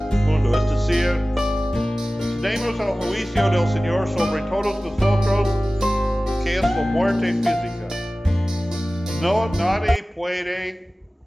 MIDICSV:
0, 0, Header, 1, 5, 480
1, 0, Start_track
1, 0, Tempo, 814111
1, 65, Time_signature, 4, 2, 24, 8
1, 5871, End_track
2, 0, Start_track
2, 0, Title_t, "Resonator guitar played with a steel bar"
2, 0, Program_c, 0, 25
2, 0, Note_on_c, 0, 77, 84
2, 306, Note_off_c, 0, 77, 0
2, 315, Note_on_c, 0, 75, 79
2, 804, Note_off_c, 0, 75, 0
2, 806, Note_on_c, 0, 74, 79
2, 1475, Note_off_c, 0, 74, 0
2, 1987, Note_on_c, 0, 77, 71
2, 2471, Note_off_c, 0, 77, 0
2, 2474, Note_on_c, 0, 75, 71
2, 2925, Note_off_c, 0, 75, 0
2, 2959, Note_on_c, 0, 74, 85
2, 3433, Note_on_c, 0, 72, 79
2, 3446, Note_off_c, 0, 74, 0
2, 3780, Note_off_c, 0, 72, 0
2, 3910, Note_on_c, 0, 79, 78
2, 4399, Note_on_c, 0, 77, 72
2, 4402, Note_off_c, 0, 79, 0
2, 4665, Note_on_c, 0, 74, 82
2, 4671, Note_off_c, 0, 77, 0
2, 5599, Note_off_c, 0, 74, 0
2, 5826, Note_on_c, 0, 79, 93
2, 5871, Note_off_c, 0, 79, 0
2, 5871, End_track
3, 0, Start_track
3, 0, Title_t, "Steel-string acoustic guitar"
3, 0, Program_c, 1, 25
3, 0, Note_on_c, 1, 60, 45
3, 0, Note_on_c, 1, 63, 45
3, 0, Note_on_c, 1, 68, 48
3, 61, Note_off_c, 1, 60, 0
3, 64, Note_on_c, 1, 56, 67
3, 65, Note_off_c, 1, 68, 0
3, 68, Note_off_c, 1, 63, 0
3, 68, Note_on_c, 1, 60, 68
3, 70, Note_on_c, 1, 65, 65
3, 74, Note_on_c, 1, 68, 72
3, 538, Note_off_c, 1, 56, 0
3, 542, Note_off_c, 1, 60, 0
3, 545, Note_on_c, 1, 56, 49
3, 547, Note_off_c, 1, 65, 0
3, 549, Note_off_c, 1, 68, 0
3, 549, Note_on_c, 1, 60, 59
3, 553, Note_on_c, 1, 65, 55
3, 558, Note_on_c, 1, 68, 51
3, 1017, Note_off_c, 1, 56, 0
3, 1019, Note_on_c, 1, 53, 56
3, 1026, Note_off_c, 1, 60, 0
3, 1028, Note_off_c, 1, 65, 0
3, 1029, Note_on_c, 1, 58, 54
3, 1031, Note_off_c, 1, 68, 0
3, 1031, Note_on_c, 1, 62, 56
3, 1035, Note_on_c, 1, 70, 57
3, 1285, Note_off_c, 1, 70, 0
3, 1291, Note_off_c, 1, 62, 0
3, 1292, Note_off_c, 1, 53, 0
3, 1292, Note_on_c, 1, 70, 43
3, 1295, Note_off_c, 1, 58, 0
3, 1298, Note_on_c, 1, 62, 39
3, 1303, Note_on_c, 1, 58, 37
3, 1308, Note_on_c, 1, 53, 36
3, 1492, Note_off_c, 1, 53, 0
3, 1498, Note_off_c, 1, 58, 0
3, 1499, Note_on_c, 1, 53, 51
3, 1501, Note_off_c, 1, 62, 0
3, 1502, Note_off_c, 1, 70, 0
3, 1505, Note_on_c, 1, 58, 49
3, 1508, Note_on_c, 1, 62, 60
3, 1513, Note_on_c, 1, 70, 61
3, 1767, Note_off_c, 1, 70, 0
3, 1772, Note_off_c, 1, 53, 0
3, 1773, Note_off_c, 1, 62, 0
3, 1774, Note_on_c, 1, 70, 56
3, 1775, Note_off_c, 1, 58, 0
3, 1780, Note_on_c, 1, 62, 58
3, 1782, Note_on_c, 1, 58, 48
3, 1786, Note_on_c, 1, 53, 51
3, 1983, Note_off_c, 1, 70, 0
3, 1983, Note_on_c, 1, 44, 66
3, 1984, Note_off_c, 1, 53, 0
3, 1985, Note_on_c, 1, 51, 73
3, 1986, Note_off_c, 1, 62, 0
3, 1987, Note_off_c, 1, 58, 0
3, 1987, Note_on_c, 1, 56, 68
3, 1990, Note_on_c, 1, 60, 75
3, 1990, Note_on_c, 1, 68, 75
3, 1991, Note_on_c, 1, 63, 84
3, 2454, Note_off_c, 1, 56, 0
3, 2458, Note_off_c, 1, 60, 0
3, 2461, Note_on_c, 1, 56, 54
3, 2463, Note_off_c, 1, 44, 0
3, 2464, Note_off_c, 1, 51, 0
3, 2465, Note_on_c, 1, 60, 58
3, 2466, Note_off_c, 1, 68, 0
3, 2467, Note_off_c, 1, 63, 0
3, 2473, Note_on_c, 1, 63, 60
3, 2475, Note_on_c, 1, 68, 62
3, 2934, Note_off_c, 1, 56, 0
3, 2941, Note_off_c, 1, 60, 0
3, 2941, Note_on_c, 1, 56, 53
3, 2948, Note_off_c, 1, 63, 0
3, 2948, Note_on_c, 1, 60, 58
3, 2949, Note_off_c, 1, 68, 0
3, 2952, Note_on_c, 1, 65, 58
3, 2956, Note_on_c, 1, 67, 61
3, 3205, Note_off_c, 1, 67, 0
3, 3212, Note_off_c, 1, 65, 0
3, 3212, Note_on_c, 1, 67, 48
3, 3213, Note_off_c, 1, 56, 0
3, 3217, Note_off_c, 1, 60, 0
3, 3219, Note_on_c, 1, 65, 48
3, 3227, Note_on_c, 1, 60, 43
3, 3417, Note_on_c, 1, 56, 46
3, 3418, Note_off_c, 1, 60, 0
3, 3420, Note_off_c, 1, 65, 0
3, 3422, Note_off_c, 1, 67, 0
3, 3425, Note_on_c, 1, 60, 47
3, 3427, Note_on_c, 1, 65, 53
3, 3431, Note_on_c, 1, 67, 58
3, 3684, Note_off_c, 1, 67, 0
3, 3691, Note_on_c, 1, 67, 49
3, 3692, Note_off_c, 1, 56, 0
3, 3692, Note_off_c, 1, 65, 0
3, 3695, Note_off_c, 1, 60, 0
3, 3699, Note_on_c, 1, 65, 40
3, 3703, Note_on_c, 1, 60, 45
3, 3901, Note_on_c, 1, 46, 68
3, 3902, Note_off_c, 1, 67, 0
3, 3904, Note_off_c, 1, 60, 0
3, 3904, Note_off_c, 1, 65, 0
3, 3905, Note_on_c, 1, 53, 70
3, 3907, Note_on_c, 1, 58, 68
3, 3908, Note_on_c, 1, 62, 84
3, 3911, Note_on_c, 1, 65, 78
3, 4371, Note_off_c, 1, 53, 0
3, 4378, Note_off_c, 1, 58, 0
3, 4378, Note_on_c, 1, 53, 51
3, 4383, Note_off_c, 1, 46, 0
3, 4384, Note_off_c, 1, 62, 0
3, 4385, Note_off_c, 1, 65, 0
3, 4385, Note_on_c, 1, 58, 54
3, 4391, Note_on_c, 1, 62, 52
3, 4392, Note_on_c, 1, 65, 58
3, 4857, Note_off_c, 1, 53, 0
3, 4862, Note_off_c, 1, 58, 0
3, 4864, Note_on_c, 1, 53, 49
3, 4868, Note_off_c, 1, 62, 0
3, 4869, Note_off_c, 1, 65, 0
3, 4869, Note_on_c, 1, 58, 46
3, 4875, Note_on_c, 1, 62, 55
3, 4877, Note_on_c, 1, 65, 57
3, 5131, Note_off_c, 1, 65, 0
3, 5136, Note_off_c, 1, 53, 0
3, 5137, Note_off_c, 1, 62, 0
3, 5138, Note_on_c, 1, 65, 40
3, 5139, Note_off_c, 1, 58, 0
3, 5144, Note_on_c, 1, 62, 37
3, 5152, Note_on_c, 1, 58, 42
3, 5346, Note_off_c, 1, 65, 0
3, 5347, Note_on_c, 1, 53, 49
3, 5348, Note_off_c, 1, 58, 0
3, 5350, Note_off_c, 1, 62, 0
3, 5355, Note_on_c, 1, 58, 50
3, 5357, Note_on_c, 1, 62, 60
3, 5362, Note_on_c, 1, 65, 55
3, 5610, Note_off_c, 1, 65, 0
3, 5617, Note_on_c, 1, 65, 52
3, 5618, Note_off_c, 1, 53, 0
3, 5618, Note_off_c, 1, 62, 0
3, 5622, Note_off_c, 1, 58, 0
3, 5625, Note_on_c, 1, 62, 49
3, 5630, Note_on_c, 1, 58, 43
3, 5823, Note_off_c, 1, 58, 0
3, 5826, Note_off_c, 1, 65, 0
3, 5827, Note_on_c, 1, 51, 62
3, 5830, Note_on_c, 1, 58, 65
3, 5831, Note_off_c, 1, 62, 0
3, 5835, Note_on_c, 1, 63, 65
3, 5836, Note_on_c, 1, 67, 70
3, 5871, Note_off_c, 1, 51, 0
3, 5871, Note_off_c, 1, 58, 0
3, 5871, Note_off_c, 1, 63, 0
3, 5871, Note_off_c, 1, 67, 0
3, 5871, End_track
4, 0, Start_track
4, 0, Title_t, "Upright bass"
4, 0, Program_c, 2, 32
4, 69, Note_on_c, 2, 32, 86
4, 1002, Note_off_c, 2, 32, 0
4, 1020, Note_on_c, 2, 34, 85
4, 1958, Note_off_c, 2, 34, 0
4, 1977, Note_on_c, 2, 32, 95
4, 2917, Note_off_c, 2, 32, 0
4, 2937, Note_on_c, 2, 32, 98
4, 3877, Note_off_c, 2, 32, 0
4, 3901, Note_on_c, 2, 34, 92
4, 4840, Note_off_c, 2, 34, 0
4, 4863, Note_on_c, 2, 41, 89
4, 5593, Note_off_c, 2, 41, 0
4, 5617, Note_on_c, 2, 43, 69
4, 5712, Note_off_c, 2, 43, 0
4, 5723, Note_on_c, 2, 41, 71
4, 5817, Note_off_c, 2, 41, 0
4, 5827, Note_on_c, 2, 39, 97
4, 5871, Note_off_c, 2, 39, 0
4, 5871, End_track
5, 0, Start_track
5, 0, Title_t, "Drums"
5, 544, Note_on_c, 9, 54, 67
5, 603, Note_off_c, 9, 54, 0
5, 817, Note_on_c, 9, 54, 63
5, 876, Note_off_c, 9, 54, 0
5, 923, Note_on_c, 9, 54, 21
5, 982, Note_off_c, 9, 54, 0
5, 1032, Note_on_c, 9, 54, 23
5, 1091, Note_off_c, 9, 54, 0
5, 1167, Note_on_c, 9, 54, 69
5, 1226, Note_off_c, 9, 54, 0
5, 1304, Note_on_c, 9, 54, 63
5, 1363, Note_off_c, 9, 54, 0
5, 1405, Note_on_c, 9, 54, 22
5, 1464, Note_off_c, 9, 54, 0
5, 1509, Note_on_c, 9, 54, 85
5, 1568, Note_off_c, 9, 54, 0
5, 1645, Note_on_c, 9, 54, 20
5, 1704, Note_off_c, 9, 54, 0
5, 1775, Note_on_c, 9, 54, 58
5, 1834, Note_off_c, 9, 54, 0
5, 1885, Note_on_c, 9, 54, 20
5, 1944, Note_off_c, 9, 54, 0
5, 2464, Note_on_c, 9, 54, 69
5, 2523, Note_off_c, 9, 54, 0
5, 2731, Note_on_c, 9, 54, 59
5, 2790, Note_off_c, 9, 54, 0
5, 2839, Note_on_c, 9, 54, 23
5, 2898, Note_off_c, 9, 54, 0
5, 2943, Note_on_c, 9, 54, 22
5, 3002, Note_off_c, 9, 54, 0
5, 3078, Note_on_c, 9, 54, 69
5, 3137, Note_off_c, 9, 54, 0
5, 3213, Note_on_c, 9, 54, 57
5, 3272, Note_off_c, 9, 54, 0
5, 3320, Note_on_c, 9, 54, 22
5, 3379, Note_off_c, 9, 54, 0
5, 3424, Note_on_c, 9, 54, 75
5, 3483, Note_off_c, 9, 54, 0
5, 3558, Note_on_c, 9, 54, 21
5, 3617, Note_off_c, 9, 54, 0
5, 3695, Note_on_c, 9, 54, 54
5, 3754, Note_off_c, 9, 54, 0
5, 3804, Note_on_c, 9, 54, 24
5, 3863, Note_off_c, 9, 54, 0
5, 3904, Note_on_c, 9, 54, 21
5, 3963, Note_off_c, 9, 54, 0
5, 4175, Note_on_c, 9, 54, 24
5, 4234, Note_off_c, 9, 54, 0
5, 4279, Note_on_c, 9, 54, 23
5, 4338, Note_off_c, 9, 54, 0
5, 4381, Note_on_c, 9, 54, 69
5, 4440, Note_off_c, 9, 54, 0
5, 4516, Note_on_c, 9, 54, 23
5, 4575, Note_off_c, 9, 54, 0
5, 4657, Note_on_c, 9, 54, 65
5, 4716, Note_off_c, 9, 54, 0
5, 4867, Note_on_c, 9, 54, 21
5, 4926, Note_off_c, 9, 54, 0
5, 4998, Note_on_c, 9, 54, 70
5, 5057, Note_off_c, 9, 54, 0
5, 5138, Note_on_c, 9, 54, 66
5, 5197, Note_off_c, 9, 54, 0
5, 5239, Note_on_c, 9, 54, 21
5, 5298, Note_off_c, 9, 54, 0
5, 5342, Note_on_c, 9, 54, 88
5, 5401, Note_off_c, 9, 54, 0
5, 5486, Note_on_c, 9, 54, 23
5, 5545, Note_off_c, 9, 54, 0
5, 5623, Note_on_c, 9, 54, 61
5, 5682, Note_off_c, 9, 54, 0
5, 5871, End_track
0, 0, End_of_file